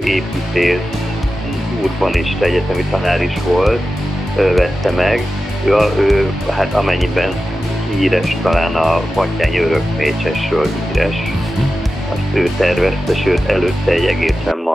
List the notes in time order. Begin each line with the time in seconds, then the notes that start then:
Already playing: A2 E3
0.00 A1 A3 C#4 E4, crash
0.32 A1 E3 A3 C#4 E4, snare, crash
0.62 A1 A3 C#4 E4, crash
0.93 A1 A2 E3 A3 C#4 E4, snare, crash
1.22 A1 A3 C#4 E4, kick, crash
1.52 A1 E3 A3 C#4 E4, crash
1.83 A1 A3 C#4 E4, crash
2.14 G1 G2 D3 G3 B3 D4, kick, crash
2.44 G1 G3 B3 D4, crash
2.75 G1 D3 G3 B3 D4, crash
3.05 G1 G3 B3 D4, crash
3.36 G1 G2 D3 G3 B3 D4, snare, crash
3.66 G1 G3 B3 D4, kick, crash
3.96 G1 D3 G3 B3 D4, crash
4.27 G1 G3 B3 D4, crash
4.57 G1 G2 D3 G3 B3 D4, kick, crash
4.88 G1 G3 B3 D4, crash
5.18 G1 D3 G3 B3 D4, crash
5.48 G1 G3 B3 D4, crash
5.79 G1 G2 D3 G3 B3 D4, snare, crash
6.10 G1 G3 B3 D4, kick, crash
6.40 G1 D3 G3 B3 D4, crash
6.70 G1 G3 B3 D4, crash
7.01 A1 A2 E3 A3 C#4 E4, kick, crash
7.31 A1 A3 C#4 E4, crash
7.62 A1 E3 A3 C#4 E4, snare, crash
7.92 A1 A3 C#4 E4, crash
8.22 A1 A2 E3 A3 C#4 E4, snare, crash
8.53 A1 A3 C#4 E4, kick, crash
8.83 A1 E3 A3 C#4 E4, crash
9.13 A1 A3 C#4 E4, crash
9.42 A1 A2 E3 A3 C#4 E4, kick, crash
9.72 A1 A3 C#4 E4, crash
10.02 A1 E3 A3 C#4 E4, snare, crash
10.35 A1 A3 C#4 E4, crash
10.64 A1 A2 E3 A3 C#4 E4, snare, crash
10.94 A1 A3 C#4 E4, kick, crash
11.25 A1 E3 A3 C#4 E4, crash
11.55 F#1 A3 C#4 E4, crash
11.85 G1 G2 D3 G3 B3 D4, kick, crash
12.16 G1 G3 B3 D4, crash
12.46 G1 D3 G3 B3 D4, snare, crash
12.77 G1 G3 B3 D4, crash
13.06 G1 G2 D3 G3 B3 D4, snare, crash
13.36 G1 G3 B3 D4, kick, crash
13.67 G1 D3 G3 B3 D4, crash
13.97 G1 G3 B3 D4, crash
14.28 A1 A2 E3 A3 C#4 E4, kick, crash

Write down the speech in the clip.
építész urbanista egyetemi tanár is volt, vette meg. Ő, ő hát amennyiben híres, talán a Batyány örökmécsesről híres, uh-huh. azt ő tervezte, sőt előtte egy egészen